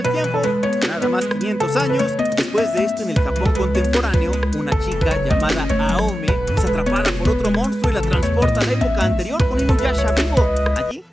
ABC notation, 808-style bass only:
X:1
M:4/4
L:1/16
Q:1/4=154
K:C#m
V:1 name="808-style bass" clef=bass
z16 | z16 | C,,3 C,,6- C,, C,,4 z2 | F,,,3 F,,,3 F,,,4 F,,,3 A,,, z2 |
E,,,2 G,, E,,,4- E,,, F,,, E,,, E,,,4 z2 | A,,,3 E,,3 A,,4 A,,,2 A,, A,,, z2 | C,,3 C,,6- C,, C,,4 z2 |]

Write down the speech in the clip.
el tiempo, nada más 500 años, y después de esto en el Japón contemporáneo, una chica llamada Aome es atrapada por otro monstruo y la transporta a la época anterior con Inuyasha vivo. Allí,